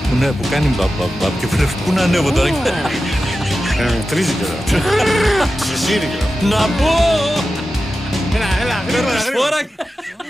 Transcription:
<<
  \new Staff \with { instrumentName = "Lead electric guitar" } { \time 4/4 \key c \minor \tempo 4 = 156 r1 | r1 | bes'8 g'8 c''8 ees''8 r2 | bes'8 g'8 c''8 c''8 r4 ees''4~ |
ees''8 bes'8 c''8 aes'2 r8 | r2. ees''4 | }
  \new Staff \with { instrumentName = "Distorted electric guitar" } { \clef bass \time 4/4 \key c \minor <c, g, c>8 <c, g,>8 <bes, f bes>8 <c, g, c>8 <aes, ees aes>4 <ees, bes, ees>4 | <ees, bes, ees>4 <c, g, c>4 <d, a, d>4 <ees, bes, ees>4 | <c, g, c>8 <c, g,>8 <bes, f bes>8 <c, g, c>8 <aes, ees aes>4 <ees, bes, ees>4 | <c, g, c>4. <bes, f bes>8 <f, c f>4 <ees, bes, ees>4 |
<c, g, c>8 <c, g,>8 <bes, f bes>8 <c, g, c>8 <aes, ees aes>4 <ees, bes, ees>4 | <c, g, c>4. <bes, f bes>8 <f, c f>4 <ees, bes, ees>4 | }
  \new Staff \with { instrumentName = "Distorted electric guitar" } { \clef bass \time 4/4 \key c \minor <c, g, c>8 <c, g,>8 <bes, f bes>8 <c, g, c>8 <aes, ees aes>4 <ees, bes, ees>4 | <ees, bes, ees>4 <c, g, c>4 <d, a, d>4 <ees, bes, ees>4 | <c, g, c>8 <c, g,>8 <bes, f bes>8 <c, g, c>8 <aes, ees aes>4 <ees, bes, ees>4 | <c, g, c>4. <bes, f bes>8 <f, c f>4 <ees, bes, ees>4 |
<c, g, c>8 <c, g,>8 <bes, f bes>8 <c, g, c>8 <aes, ees aes>4 <ees, bes, ees>4 | <c, g, c>4. <bes, f bes>8 <f, c f>4 <ees, bes, ees>4 | }
  \new Staff \with { instrumentName = "Picked electric bass" } { \clef bass \time 4/4 \key c \minor c,,8 c,,8 bes,,8 c,,8 aes,,4 ees,,4 | ees,,4 c,,4 d,,4 ees,,4 | c,,8 c,,8 bes,,8 c,,8 aes,,4 ees,,4 | c,,4. bes,,8 f,,4 ees,,4 |
c,,8 c,,8 bes,,8 c,,8 aes,,4 ees,,4 | c,,4. bes,,8 f,,4 ees,,4 | }
  \new DrumStaff \with { instrumentName = "Drums" } \drummode { \time 4/4 <bd cymr>8 cymr8 <cymr sn>8 <bd cymr>16 sn16 <bd cymr>8 cymr8 <cymr sn>8 cymr8 | <bd cymr>8 cymr8 <cymr sn>8 cymr8 <bd cymr>8 cymr8 tommh8 sn8 | <cymc bd>8 cymr8 <cymr sn>8 <bd cymr>8 <bd cymr>8 cymr8 <cymr sn>8 cymr8 | <bd cymr>8 cymr8 <cymr sn>8 <bd cymr>8 <bd cymr>8 cymr8 <cymr sn>8 cymr8 |
<bd cymr>8 cymr8 <cymr sn>8 <bd cymr>8 <bd cymr>8 cymr8 <cymr sn>8 cymr8 | <bd cymr>8 cymr8 <cymr sn>8 <bd cymr>8 <bd cymr>8 cymr8 <cymr sn>8 cymr8 | }
>>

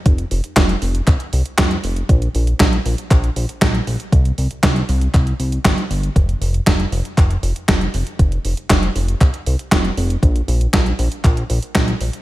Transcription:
<<
  \new Staff \with { instrumentName = "Analog synth bass" } { \clef bass \time 4/4 \key c \phrygian \tempo 4 = 118 f,,8 f,,8 f,,8 f,,8 c,8 c,8 f,,8 f,,8 | bes,,8 bes,,8 bes,,8 bes,,8 bes,,8 bes,,8 bes,,8 bes,,8 | c,8 c,8 c,8 c,8 c,8 c,8 g,,8 g,,8 | f,,8 f,,8 f,,8 f,,8 f,,8 f,,8 f,,8 f,,8 |
f,,8 f,,8 f,,8 f,,8 c,8 c,8 f,,8 f,,8 | bes,,8 bes,,8 bes,,8 bes,,8 bes,,8 bes,,8 bes,,8 bes,,8 | }
  \new DrumStaff \with { instrumentName = "Drums" } \drummode { \time 4/4 <hh bd>16 hh16 hho16 hh16 <hc hh bd sn>16 hh16 hho16 hh16 <hc hh bd>16 hh16 hho16 hh16 <hc hh bd sn>16 hh16 hho16 hh16 | <hh bd>16 hh16 hho16 hh16 <hc hh bd sn>16 hh16 hho16 hh16 <hc hh bd>16 hh16 hho16 hh16 <hc hh bd sn>16 hh16 hho16 hh16 | <hh bd>16 hh16 hho16 hh16 <hc hh bd sn>16 hh16 hho16 hh16 <hc hh bd>16 hh16 hho16 hh16 <hc hh bd sn>16 hh16 hho16 hh16 | <hh bd>16 hh16 hho16 hh16 <hc hh bd sn>16 hh16 hho16 hh16 <hc hh bd>16 hh16 hho16 hh16 <hc hh bd sn>16 hh16 hho16 hh16 |
<hh bd>16 hh16 hho16 hh16 <hc hh bd sn>16 hh16 hho16 hh16 <hc hh bd>16 hh16 hho16 hh16 <hc hh bd sn>16 hh16 hho16 hh16 | <hh bd>16 hh16 hho16 hh16 <hc hh bd sn>16 hh16 hho16 hh16 <hc hh bd>16 hh16 hho16 hh16 <hc hh bd sn>16 hh16 hho16 hh16 | }
>>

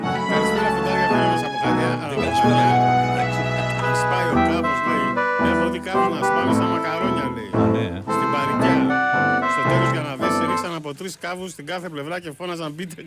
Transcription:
<<
  \new Staff \with { instrumentName = "Violin section" } { \time 4/4 \key e \major \tempo 4 = 112 fis''16 b''8. a''8 a''8 gis''4. r8 | e''16 gis''8. fis''4 e''4. r8 | \key e \minor r1 | r1 |
r1 | }
  \new Staff \with { instrumentName = "Bandoneon" } { \time 4/4 \key e \major r1 | r2. <gis' b'>4 | \key e \minor <e'' g''>8 <c'' e''>4 <b' d''>4 r8 <g' c''>8 <g' b'>8 | <e' a'>4. r4. <a' c''>4 |
<e'' a''>8 <d'' fis''>4 <c'' e''>4 r8 <a' d''>8 <a' c''>8 | }
  \new Staff \with { instrumentName = "Bandoneon" } { \time 4/4 \key e \major <cis' fis' a'>8 <cis' fis' a'>4. <b e' gis'>8 r8 <b dis' a'>8 r8 | <b e' gis'>8 <b e' gis'>2.~ <b e' gis'>8 | \key e \minor <b e' g'>8 r8 <b e' g'>8 r8 <b e' g'>8 r8 <b e' g'>8 r8 | <c' e' a'>8 r8 <c' e' a'>8 r8 <c' e' a'>8 r8 <c' e' a'>8 r8 |
<c' e' a'>8 r8 <c' e' a'>8 r8 <c' e' a'>8 r8 <c' e' a'>8 r8 | }
  \new Staff \with { instrumentName = "Grand piano" } { \clef bass \time 4/4 \key e \major <fis, fis a cis' a'>8 <cis, cis fis a cis' a'>4. <b,, b, e gis b gis'>8 r8 <b,, b, dis a b fis'>8 r8 | <e, e gis b gis'>8 <b,, b, e gis b gis'>2.~ <b,, b, e gis b gis'>8 | \key e \minor <e, e g b g'>8 r8 <b,, b, e g b g'>8 r8 <e, e g b g'>8 r8 <b,, b, e g b g'>8 r32 fis,,32 g,,32 gis,,32 | <a,, a, e a c' a'>8 r8 <e,, e, e a c' a'>8 r8 <a,, a, e a c' a'>8 r8 <e,, e, e a c' a'>8 r32 a,,32 ais,,32 b,,32 |
<c, c e a c' g'>8 r8 <g,, g, e a c' g'>8 r8 <c, c e a c' g'>8 r8 <g,, g, e a c' g'>8 r8 | }
  \new Staff \with { instrumentName = "Double bass" } { \clef bass \time 4/4 \key e \major fis,,8 cis,4. b,,8 r8 b,,8 r8 | e,8 b,,2.~ b,,8 | \key e \minor e,8 r8 b,,8 r8 e,8 r8 b,,8 g,,8 | a,,8 r8 e,,8 r8 a,,8 r8 e,,8 ais,,8 |
c,8 r8 g,,8 r8 c,8 r8 g,,8 r8 | }
>>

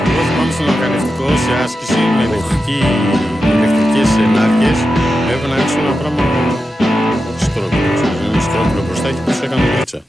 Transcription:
<<
  \new Staff \with { instrumentName = "Transistor combo organ" } { \time 4/4 \key e \mixolydian \tempo 4 = 98 << { r1 | r1 | r1 | r2 r8 b''16 gis''16 fis''8 r8 | } \\ { <b' e'' b''>1~ | <b' e'' b''>4. <a' d'' a''>4 <a' e'' a''>4 <b' e'' gis''>8~ | <b' e'' gis''>1~ | <b' e'' gis''>2.~ <b' e'' gis''>8 <b' e'' gis''>8 | } >> }
  \new Staff \with { instrumentName = "Overdriven electric guitar" } { \clef bass \time 4/4 \key e \mixolydian <e, b, e>8 <e, b,>8 <g, d g>8 <e, b,>8 <e, b, e>8 r8 <a, e a>8 <e, b,>8 | r8 <g, d g>8 <e, b,>8 <d a d'>4 <a, e a>4 <e, b, e>8 | <e, b, e>8 <e, b,>8 <g, d g>8 <e, b,>8 <e, b, e>8 r8 <a, e a>8 <e, b,>8 | r8 <g, d g>8 <e, b,>8 <e, b, e>8 <e, b,>8 <e, b,>8 r8 <g, d g>8 | }
  \new Staff \with { instrumentName = "Picked electric bass" } { \clef bass \time 4/4 \key e \mixolydian e,,8 e,,8 g,,8 e,,8 e,,8 r8 a,,8 e,,8 | r8 g,,8 e,,8 d,4 a,,4 e,,8 | e,,8 e,,8 g,,8 e,,8 e,,8 r8 a,,8 e,,8 | r8 g,,8 e,,8 e,,8 e,,8 e,,8 r8 g,,8 | }
  \new DrumStaff \with { instrumentName = "Drums" } \drummode { \time 4/4 <cymc bd>8 hho8 <hho sn>8 hho8 <hho bd>8 hho8 <hho sn>8 hho8 | <hho bd>8 <hho bd>8 <hho sn>8 <hho bd>8 hho8 <hho bd>8 <hho sn>8 <hho bd>8 | <cymc bd>8 hho8 <hho sn>8 hho8 <hho bd>8 hho8 <hho sn>8 hho8 | <hho bd>8 <hho bd>8 <hho sn>8 <hho bd>8 <hho bd>8 hho8 <hho sn>8 <hho bd>8 | }
>>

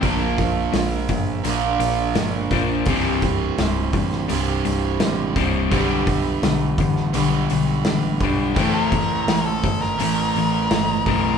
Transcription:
<<
  \new Staff \with { instrumentName = "Lead electric guitar" } { \time 4/4 \key c \major \tempo 4 = 84 r1 | r1 | r1 | g'16 bes'4 a'8 bes'4.~ bes'16 bes'8 | }
  \new Staff \with { instrumentName = "Steel-string acoustic guitar" } { \time 4/4 \key c \major <bes, f bes d' f' bes'>4 <bes d' f' bes'>4 <bes, f bes d' f' bes'>4 <bes d' f' bes'>8 <bes d' f' bes'>8 | <c e g c' e' c''>4 <g c' e' c''>4 <c e g c' e' c''>4 <g c' e' c''>8 <g c' e' c''>8 | <b d' g' b'>4 <b d' g' b'>4 <b d' g' b'>4 <b d' g' b'>8 <d' g' b'>8 | <a, e c' e'>4 <e c' e' a'>4 <a, e c' e'>4 <e c' e'>8 <c' e'>8 | }
  \new Staff \with { instrumentName = "Overdriven electric guitar" } { \clef bass \time 4/4 \key c \major <bes, f bes>2 <bes, f bes>2 | <c, g, c>2 <c, g, c>2 | <g, d g>2 <g, d g>2 | <a, e a>2 <a, e a>2 | }
  \new Staff \with { instrumentName = "Overdriven electric guitar" } { \clef bass \time 4/4 \key c \major <bes, f bes>8 <bes, f>8 <bes, f>8 <bes, f>8 <bes, f>8 <bes, f>8 <bes, f>8 <bes, f bes>8 | <c, g, c>8 <c, g,>8 <c, g,>8 <c, g,>8 <c, g,>8 <c, g,>8 <c, g,>8 <c, g, c>8 | <g, d g>8 <g, d>8 <g, d>8 <g, d>8 <g, d>8 <g, d>8 <g, d>8 <g, d g>8 | <a, e a>8 <a, e>8 <a, e>8 <a, e>8 <a, e>8 <a, e>8 <a, e>8 <a, e a>8 | }
  \new Staff \with { instrumentName = "Picked electric bass" } { \clef bass \time 4/4 \key c \major bes,,4 bes,,8 g,,8 bes,,8 bes,,8 g,,8 bes,,8 | c,,4 c,,8 a,,8 c,,8 c,,8 a,,8 c,,8 | b,,4 b,,8 a,,8 b,,8 b,,8 a,,8 b,,8 | a,,4 a,,8 g,,8 a,,8 a,,8 g,,8 b,,8 | }
  \new DrumStaff \with { instrumentName = "Drums" } \drummode { \time 4/4 <hho bd>8 <hho bd sn>8 <hho sn>8 <hho bd>8 hho8 hho8 <hho sn>8 <hho bd>8 | <hho bd>8 <hho bd>8 <hho sn>8 <hho bd>16 sn16 hho8 hho8 <hho sn>8 <hho bd>8 | <hho bd>8 <hho bd sn>8 <hho sn>8 <hho bd>16 sn16 hho8 hho8 <hho sn>8 <hho bd>8 | <hho bd>8 <hho bd>8 <hho sn>8 <hho bd>16 sn16 hho8 hho8 <hho sn>8 <hho bd>8 | }
>>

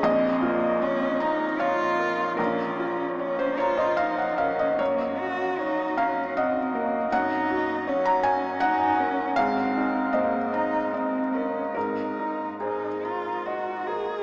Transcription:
<<
  \new Staff \with { instrumentName = "Felt piano" } { \time 3/4 \key aes \mixolydian \tempo 4 = 76 << { ees''2 des''4 | bes'4~ bes'16 c''16 des''16 ees''16 f''16 ges''16 f''16 ees''16 | des''4. f''8 ees''4 | ges''4~ ges''16 bes''16 aes''8 ges''4 |
f''4 ees''2 | bes'4 aes'4 r4 | } \\ { bes,,8 f'8 des''8 bes''8 f''8 bes'8 | bes,,8 f'8 des''8 bes''4 bes'8 | ges,8 ges'8 des''8 bes''8 ges''8 bes'8 | ges,8 ges'8 des''8 bes''4 bes'8 |
aes,8 ees'8 c''8 bes''8 ees''8 bes'8 | aes,8 ees'8 c''8 bes''8 ees''8 bes'8 | } >> }
  \new Staff \with { instrumentName = "Cello" } { \time 3/4 \key aes \mixolydian c'8 bes8 des'8 ees'8 f'4 | des'4 des'8 f'8 ees'8 des'8 | bes8 ges'8 ees'8 des'8 c'8 bes8 | ees'4 des'4 ees'8 des'8 |
c'4 bes8 ees'8 c'8 des'8 | ees'4 ees'8 f'8 ges'8 aes'8 | }
>>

